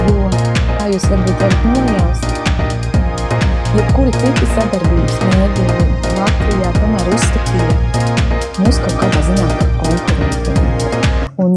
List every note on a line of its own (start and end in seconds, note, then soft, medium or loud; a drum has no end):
0.00 0.27 A#1 loud
0.00 0.11 A#2 medium
0.00 0.11 C4 medium
0.00 0.11 F4 medium
0.00 0.11 G#4 medium
0.00 0.11 A#4 medium
0.00 0.78 A#4 medium
0.00 0.11 D#5 medium
0.00 0.78 G#5 medium
0.00 0.80 G#5 medium
0.00 0.78 C6 medium
0.00 11.27 D#6 medium
0.08 kick loud
0.08 closed hi-hat medium
0.32 0.75 A#2 medium
0.32 0.66 A#2 medium
0.32 0.66 C4 medium
0.32 0.66 F4 medium
0.32 0.66 G#4 medium
0.32 0.66 A#4 medium
0.32 0.66 D#5 medium
0.32 closed hi-hat medium
0.32 open hi-hat loud
0.38 closed hi-hat medium
0.45 closed hi-hat medium
0.45 closed hi-hat soft
0.56 kick loud
0.56 snare loud
0.56 clap loud
0.56 closed hi-hat medium
0.69 0.78 C4 medium
0.69 0.78 F4 medium
0.69 0.78 G#4 medium
0.69 0.78 A#4 medium
0.69 0.78 D#5 loud
0.80 2.68 G5 medium
0.80 2.68 D6 medium
0.80 closed hi-hat medium
0.80 open hi-hat medium
0.92 closed hi-hat medium
0.92 closed hi-hat soft
1.03 1.35 A#1 medium
1.03 1.37 A#2 medium
1.03 1.37 D4 medium
1.03 1.37 D#4 medium
1.03 1.37 G4 medium
1.03 1.37 A#4 medium
1.03 1.37 D#5 medium
1.03 kick loud
1.03 closed hi-hat medium
1.16 snare soft
1.27 closed hi-hat medium
1.27 open hi-hat loud
1.40 1.48 A#2 loud
1.40 1.85 A#2 medium
1.40 1.85 D4 medium
1.40 1.85 D#4 medium
1.40 1.85 G4 medium
1.40 1.85 A#4 medium
1.40 1.85 D#5 loud
1.40 2.70 G5 medium
1.40 snare soft
1.40 closed hi-hat medium
1.51 kick loud
1.51 snare loud
1.51 clap loud
1.51 closed hi-hat medium
1.75 1.93 A#1 loud
1.75 closed hi-hat medium
1.75 open hi-hat medium
1.88 2.01 A#2 medium
1.88 2.01 D4 medium
1.88 2.01 D#4 medium
1.88 2.01 G4 medium
1.88 2.01 A#4 medium
1.88 2.01 D#5 medium
1.88 closed hi-hat medium
1.88 closed hi-hat soft
1.99 2.17 A#1 loud
1.99 kick loud
1.99 closed hi-hat medium
2.22 2.32 A#1 medium
2.22 2.56 A#2 medium
2.22 2.56 D4 medium
2.22 2.56 D#4 medium
2.22 2.56 G4 medium
2.22 2.56 A#4 medium
2.22 2.56 D#5 medium
2.22 closed hi-hat medium
2.22 open hi-hat loud
2.29 closed hi-hat medium
2.35 closed hi-hat medium
2.35 closed hi-hat soft
2.46 2.89 A#1 loud
2.46 kick loud
2.46 snare loud
2.46 clap loud
2.46 closed hi-hat medium
2.59 2.69 D4 medium
2.59 2.69 D#4 medium
2.59 2.69 G4 medium
2.59 2.69 A#4 medium
2.59 2.69 D#5 loud
2.59 kick medium
2.59 snare soft
2.70 4.82 A#4 medium
2.70 4.82 G#5 medium
2.70 8.38 C6 medium
2.70 closed hi-hat medium
2.70 open hi-hat medium
2.83 closed hi-hat soft
2.91 3.25 A#1 medium
2.91 3.27 A#2 medium
2.91 3.28 C4 medium
2.91 3.27 F4 medium
2.91 3.27 G#4 medium
2.91 3.28 A#4 medium
2.91 9.01 C5 medium
2.91 3.27 D#5 medium
2.91 4.84 G#5 medium
2.91 kick loud
2.91 closed hi-hat medium
3.18 closed hi-hat medium
3.18 open hi-hat loud
3.31 3.39 A#2 loud
3.31 3.75 A#2 medium
3.31 3.75 C4 medium
3.31 3.75 F4 medium
3.31 3.75 G#4 medium
3.31 3.75 A#4 medium
3.31 3.75 D#5 medium
3.31 closed hi-hat soft
3.41 kick loud
3.41 snare loud
3.41 clap loud
3.41 closed hi-hat medium
3.41 open hi-hat medium
3.54 snare soft
3.65 4.08 A#1 loud
3.65 snare soft
3.65 closed hi-hat medium
3.65 open hi-hat medium
3.78 3.92 A#2 medium
3.78 3.92 C4 medium
3.78 3.92 F4 medium
3.78 3.92 G#4 medium
3.78 3.92 A#4 medium
3.78 3.92 D#5 medium
3.78 closed hi-hat soft
3.89 kick loud
3.89 closed hi-hat medium
4.13 4.68 A#2 medium
4.13 4.47 A#2 medium
4.13 4.47 C4 medium
4.13 4.47 F4 medium
4.13 4.47 G#4 medium
4.13 4.47 A#4 medium
4.13 4.47 D#5 medium
4.13 closed hi-hat medium
4.13 open hi-hat loud
4.19 closed hi-hat medium
4.26 closed hi-hat soft
4.37 kick loud
4.37 snare loud
4.37 clap loud
4.37 closed hi-hat medium
4.50 4.63 A#2 medium
4.50 4.63 C4 medium
4.50 4.63 F4 medium
4.50 4.63 G#4 medium
4.50 4.63 A#4 medium
4.50 4.63 D#5 loud
4.61 closed hi-hat medium
4.61 open hi-hat loud
4.73 closed hi-hat medium
4.73 closed hi-hat soft
4.84 5.16 A#1 medium
4.84 5.18 A#2 medium
4.84 11.27 C4 medium
4.84 5.18 C4 medium
4.84 5.18 D#4 medium
4.84 5.18 G4 medium
4.84 5.18 A#4 medium
4.84 5.18 D#5 medium
4.84 6.73 A#5 medium
4.84 kick loud
4.84 closed hi-hat medium
4.97 snare soft
5.08 11.27 A#4 medium
5.08 snare loud
5.08 open hi-hat loud
5.08 open hi-hat medium
5.21 5.66 A#2 medium
5.21 5.29 A#2 loud
5.21 5.66 C4 medium
5.21 5.66 D#4 medium
5.21 5.66 G4 medium
5.21 5.66 A#4 medium
5.21 5.66 D#5 loud
5.21 snare soft
5.21 closed hi-hat soft
5.32 kick loud
5.32 snare loud
5.32 clap loud
5.32 closed hi-hat medium
5.56 5.74 A#1 loud
5.56 closed hi-hat medium
5.56 open hi-hat medium
5.69 5.82 A#2 medium
5.69 5.82 C4 medium
5.69 5.82 D#4 medium
5.69 5.82 G4 medium
5.69 5.82 A#4 medium
5.69 5.82 D#5 medium
5.69 6.75 G5 medium
5.69 closed hi-hat soft
5.80 5.98 A#1 medium
5.80 kick loud
5.80 closed hi-hat medium
6.03 6.13 A#1 medium
6.03 6.37 A#2 medium
6.03 6.37 C4 medium
6.03 6.37 D#4 medium
6.03 6.37 G4 medium
6.03 6.37 A#4 medium
6.03 6.37 D#5 medium
6.03 closed hi-hat medium
6.03 open hi-hat loud
6.10 closed hi-hat medium
6.16 closed hi-hat soft
6.27 kick loud
6.27 snare loud
6.27 clap loud
6.27 closed hi-hat medium
6.40 6.48 A#1 medium
6.40 6.53 A#2 medium
6.40 6.53 C4 medium
6.40 6.53 D#4 medium
6.40 6.53 G4 medium
6.40 6.53 A#4 medium
6.40 6.53 D#5 loud
6.40 kick medium
6.40 snare soft
6.51 6.61 A#1 medium
6.51 closed hi-hat medium
6.51 open hi-hat loud
6.64 6.72 A#1 loud
6.64 closed hi-hat medium
6.75 7.06 A#1 loud
6.75 7.08 A#2 medium
6.75 7.08 C4 medium
6.75 7.08 F4 medium
6.75 7.08 G#4 medium
6.75 8.40 A#4 medium
6.75 7.08 A#4 medium
6.75 7.09 D#5 medium
6.75 8.40 G#5 medium
6.75 kick loud
6.75 closed hi-hat medium
6.75 shaker soft
6.99 closed hi-hat medium
6.99 open hi-hat loud
6.99 shaker medium
7.12 7.56 A#2 medium
7.12 7.20 A#2 medium
7.12 7.56 C4 medium
7.12 7.56 F4 medium
7.12 7.56 G#4 medium
7.12 7.56 A#4 medium
7.12 7.56 D#5 medium
7.12 closed hi-hat soft
7.12 shaker soft
7.22 kick loud
7.22 snare loud
7.22 clap loud
7.22 closed hi-hat medium
7.22 open hi-hat medium
7.22 shaker soft
7.35 snare soft
7.39 8.42 G#5 medium
7.46 7.89 A#1 loud
7.46 snare soft
7.46 closed hi-hat medium
7.46 open hi-hat medium
7.46 shaker medium
7.59 7.72 A#2 medium
7.59 7.72 C4 medium
7.59 7.72 F4 medium
7.59 7.72 G#4 medium
7.59 7.72 A#4 medium
7.59 7.72 D#5 medium
7.59 closed hi-hat soft
7.59 shaker soft
7.70 kick loud
7.70 closed hi-hat medium
7.70 shaker soft
7.94 8.37 A#2 medium
7.94 8.27 A#2 medium
7.94 8.27 C4 medium
7.94 8.27 F4 medium
7.94 8.27 G#4 medium
7.94 8.27 A#4 medium
7.94 8.27 D#5 medium
7.94 closed hi-hat medium
7.94 open hi-hat loud
7.94 shaker medium
8.00 closed hi-hat medium
8.07 closed hi-hat soft
8.07 shaker soft
8.18 kick loud
8.18 snare loud
8.18 clap loud
8.18 closed hi-hat medium
8.18 shaker soft
8.31 8.40 C4 medium
8.31 8.40 F4 medium
8.31 8.40 G#4 medium
8.31 8.40 A#4 medium
8.31 8.40 D#5 loud
8.41 10.30 G5 medium
8.41 10.30 D6 medium
8.41 closed hi-hat medium
8.41 open hi-hat medium
8.41 shaker medium
8.54 closed hi-hat soft
8.54 closed hi-hat medium
8.54 shaker soft
8.65 8.97 A#1 loud
8.65 8.99 A#2 medium
8.65 8.99 D4 medium
8.65 8.99 D#4 medium
8.65 8.99 G4 medium
8.65 8.99 A#4 medium
8.65 8.99 D#5 medium
8.65 kick loud
8.65 closed hi-hat medium
8.65 shaker soft
8.78 snare soft
8.89 closed hi-hat medium
8.89 open hi-hat loud
8.89 shaker medium
9.02 9.10 A#2 loud
9.02 9.47 A#2 medium
9.02 9.47 D4 medium
9.02 9.47 D#4 medium
9.02 9.47 G4 medium
9.02 9.47 A#4 medium
9.02 9.47 D#5 loud
9.02 snare soft
9.02 closed hi-hat medium
9.02 shaker soft
9.13 kick loud
9.13 snare loud
9.13 clap loud
9.13 closed hi-hat medium
9.13 shaker soft
9.28 10.32 G5 medium
9.37 9.55 A#1 loud
9.37 closed hi-hat medium
9.37 open hi-hat medium
9.37 shaker medium
9.50 9.63 A#2 medium
9.50 9.63 D4 medium
9.50 9.63 D#4 medium
9.50 9.63 G4 medium
9.50 9.63 A#4 medium
9.50 9.63 D#5 medium
9.50 closed hi-hat medium
9.50 closed hi-hat soft
9.50 shaker soft
9.61 9.79 A#1 loud
9.61 kick loud
9.61 closed hi-hat medium
9.61 shaker soft
9.84 9.94 A#1 medium
9.84 10.18 A#2 medium
9.84 10.18 D4 medium
9.84 10.18 D#4 medium
9.84 10.18 G4 medium
9.84 10.18 A#4 medium
9.84 10.18 D#5 medium
9.84 closed hi-hat medium
9.84 open hi-hat loud
9.84 shaker medium
9.91 closed hi-hat medium
9.97 closed hi-hat soft
9.97 shaker soft
10.08 10.51 A#1 loud
10.08 kick loud
10.08 snare loud
10.08 clap loud
10.08 closed hi-hat medium
10.08 shaker soft
10.21 10.31 D4 medium
10.21 10.31 D#4 medium
10.21 10.31 G4 medium
10.21 10.31 A#4 medium
10.21 10.31 D#5 loud
10.21 kick medium
10.21 snare soft
10.32 11.27 A#4 medium
10.32 11.27 G#5 medium
10.32 11.27 C6 medium
10.32 closed hi-hat medium
10.32 open hi-hat medium
10.32 shaker medium
10.45 closed hi-hat medium
10.45 shaker soft
10.56 10.87 A#1 loud
10.56 10.89 A#2 medium
10.56 10.89 C4 medium
10.56 10.89 F4 medium
10.56 10.89 G#4 medium
10.56 10.89 A#4 medium
10.56 10.89 D#5 medium
10.56 kick loud
10.56 closed hi-hat medium
10.56 shaker soft
10.73 11.27 G#5 medium
10.80 closed hi-hat medium
10.80 open hi-hat medium
10.80 shaker medium
10.92 11.27 A#2 medium
10.92 11.01 A#2 loud
10.92 11.27 C4 medium
10.92 11.27 F4 medium
10.92 11.27 G#4 medium
10.92 11.27 A#4 medium
10.92 11.27 D#5 loud
10.92 closed hi-hat medium
10.92 shaker soft
11.03 kick loud
11.03 snare loud
11.03 clap loud
11.03 closed hi-hat medium
11.03 open hi-hat medium
11.03 shaker soft
11.09 11.27 C5 medium
11.16 snare soft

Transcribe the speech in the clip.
jo, kā jūs varbūt varat nojaust, jebkuri citi sadarbības mēdīji Latvijā tomēr uzskatīja mūs kaut kādā ziņā par konkurentiem. Un